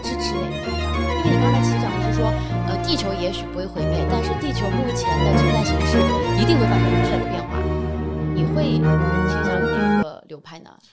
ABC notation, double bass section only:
X:1
M:2/4
L:1/8
Q:1/4=96
K:Ebm
V:1 name="Double bass section" clef=bass
=D,,2 E,,2 | B,,,2 C,,2 | B,,,3 z | E,,2 B,,,2 |
=D,,2 E,,2 | B,,,4 | E,,3 z | E,,2 E,,2 |]